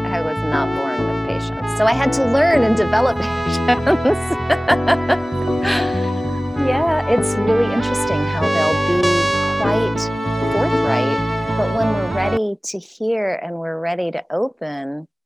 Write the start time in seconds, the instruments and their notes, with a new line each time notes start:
Already playing: fingered electric bass A1, upright piano A2 C#4 E4 A4, trumpet A4
0.37 fingered electric bass A1
0.52 upright piano C#4 E4 F#4
0.98 fingered electric bass A1, upright piano C#4 E4 A4
1.29 fingered electric bass A1
1.60 fingered electric bass A1, trumpet G#4, upright piano A5
1.76 upright piano G#5
1.91 fingered electric bass B1, trumpet A4, upright piano F#5
2.06 upright piano C#4 E4 B4
2.21 fingered electric bass F#1, upright piano E5
2.52 fingered electric bass E1, upright piano E3 B3 E4 G#4, analog synth pad G#4 B4 E5 B5, trumpet G#4
2.84 fingered electric bass E1
3.15 fingered electric bass E1, trumpet G#4
3.45 fingered electric bass E2, upright piano B3 E4 G#4
3.77 fingered electric bass E1, trumpet E4
4.08 fingered electric bass E1, trumpet F#4
4.39 fingered electric bass E1
4.69 fingered electric bass F#1, upright piano B3 D4 F#4, analog synth pad D4 F#4 B5, trumpet E4
5.32 fingered electric bass F#1
5.47 upright piano B3 D4 F#4
5.63 fingered electric bass F#1
5.79 upright piano B3 D4 F#4
5.93 fingered electric bass F#2
6.24 fingered electric bass F#1
6.56 fingered electric bass F#1, trumpet G#4
6.86 fingered electric bass F#1, trumpet A4
7.17 fingered electric bass G1, upright piano G2 B3 G4 A4, analog synth pad G4 B4 A5
7.47 clean electric guitar G3 B3 D4 A4, trumpet G4
7.78 fingered electric bass G1, clean electric guitar G3 B3 D4 A4, trumpet B4
7.94 clean electric guitar B3 D4 A4
8.10 fingered electric bass G1
8.41 fingered electric bass G2, upright piano B3 G4 A4, trumpet C#5
8.72 fingered electric bass G1
9.02 fingered electric bass G1, clean electric guitar G3 B3 D4 A4, trumpet C#5
9.32 fingered electric bass G1, clean electric guitar G3 B3 D4 A4
9.63 fingered electric bass A1, upright piano A2 C#4 E4 A4, clean electric guitar A3 C#4 E4 A4, analog synth pad A4 C#5 E5 C#6, trumpet B4
9.95 clean electric guitar A2 A3 C#4 E4 A4, trumpet A4
10.25 fingered electric bass A1, clean electric guitar A3 C#4 E4 A4
10.41 upright piano C#4 E4 G#4, clean electric guitar C#4 E4 A4
10.56 fingered electric bass A1
10.72 upright piano C#4 E4 A4
10.87 fingered electric bass A2
11.18 fingered electric bass A1
11.48 fingered electric bass A1, clean electric guitar A3 C#4 E4 A4
11.79 fingered electric bass A1, clean electric guitar A3 C#4 E4 A4, trumpet D4
12.10 fingered electric bass F#1, clean electric guitar A3 C#4 E4 A4, trumpet F#4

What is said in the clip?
I was not born with patience. So I had to learn and develop patience. yeah, it's really interesting how they'll be quite forthright. But when we're ready to hear and we're ready to open,